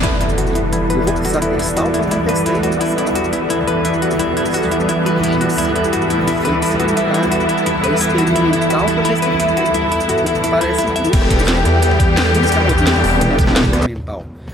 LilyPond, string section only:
\new Staff \with { instrumentName = "String section" } { \time 4/4 \key e \minor \tempo 4 = 173 << { r1 | r1 | r1 | r1 |
e'1~ | e'1~ | e'1~ | e'1 |
g'1~ | g'1 | } \\ { <e g b>1~ | <e g b>1~ | <e g b>1~ | <e g b>1~ |
<e g b>1~ | <e g b>1~ | <e g b>1~ | <e g b>1 |
<e g b>1~ | <e g b>1 | } >> }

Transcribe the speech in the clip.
E eu vou precisar testar o que eu não testei no passado. Eu preciso ter inteligência e flexibilidade para experimentar o que eu já experimentei. Parece maluco, mas é. Por isso que é modelo, mudança de modelo mental.